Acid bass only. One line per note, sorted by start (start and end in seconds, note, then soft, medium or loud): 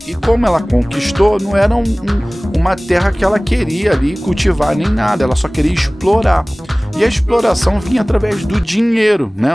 0.12 0.19 D#2 medium
0.23 0.37 D#2 loud
0.36 0.48 D#1 loud
0.47 0.53 D#2 medium
0.59 0.65 F#3 medium
0.70 0.76 F#2 medium
0.82 0.94 A#2 loud
0.93 0.99 F#3 loud
1.05 1.11 D#2 medium
1.16 1.20 C#2 loud
1.51 1.57 D#2 medium
1.62 1.76 D#2 loud
1.74 1.87 D#1 loud
1.85 1.92 D#2 medium
1.97 2.03 F#3 medium
2.09 2.15 F#2 medium
2.20 2.33 A#2 loud
2.31 2.38 F#3 loud
2.44 2.50 D#2 medium
2.55 2.59 C#2 loud
2.90 2.96 D#2 medium
3.01 3.14 D#2 loud
3.13 3.25 D#1 loud
3.24 3.30 D#2 medium
3.36 3.42 F#3 medium
3.47 3.53 F#2 medium
3.59 3.72 A#2 medium
3.70 3.77 F#3 medium
3.82 3.88 D#2 medium
3.93 3.97 C#2 loud
4.28 4.34 D#2 medium
4.39 4.53 D#2 loud
4.51 4.64 D#1 loud
4.62 4.69 D#2 medium
4.74 4.80 F#3 medium
4.85 4.92 F#2 medium
4.97 5.10 A#2 loud
5.08 5.15 F#3 loud
5.20 5.26 D#2 medium
5.31 5.35 C#2 loud
5.54 5.61 E2 medium
5.66 5.73 C#2 loud
5.78 5.91 C#3 loud
5.89 5.93 D#2 loud
6.01 6.05 D#2 medium
6.12 6.19 D#2 loud
6.24 6.34 C#2 loud
6.35 6.42 C#2 loud
6.47 6.53 C#2 medium
6.59 6.65 E3 medium
6.70 6.76 E2 medium
6.82 6.95 G#2 loud
6.93 7.00 E3 loud
7.05 7.11 C#2 medium
7.16 7.20 B1 loud
7.51 7.57 C#2 medium
7.62 7.72 C#2 loud
7.74 7.80 C#2 loud
7.85 7.92 C#2 medium
7.97 8.03 E3 medium
8.08 8.15 E2 medium
8.20 8.33 G#2 loud
8.31 8.38 E3 loud
8.43 8.50 C#2 medium
8.55 8.58 B1 loud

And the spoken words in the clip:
E como ela conquistou, não era um, um, uma terra que ela queria ali cultivar nem nada, ela só queria explorar. E a exploração vinha através do dinheiro, né?